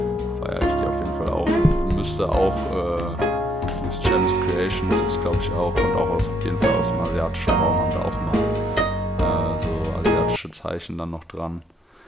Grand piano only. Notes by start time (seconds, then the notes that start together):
Already playing: A#3 B3 G#4
0.61 G#2 C#4 D#4 F4
1.04 C#4 D#4 F4
1.46 C#4 D#4 G#4
2.33 C#4 D#4 F4
3.18 C#4 D#4 F4
4.04 C#3 A#3 C#4 F#4 A#4
4.89 A#3 C#4 F#4 A#4
5.75 A#3 C#4 F#4 A#4
6.61 A#3 C#4 F#4 A#4
7.47 F#3 A#3 D#4 F#4 A#4
8.32 A#3 D#4 F#4 G#4
9.19 A#3 D#4 F#4 A#4
10.04 A#3 D#4 F#4 A#4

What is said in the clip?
feiere ich die auf jeden Fall auch. Müsste auch äh, dieses Chemist Creations ist, glaube ich, auch, kommt auch aus, auf jeden Fall aus dem asiatischen Raum, haben da auch immer äh, so asiatische Zeichen dann noch dran.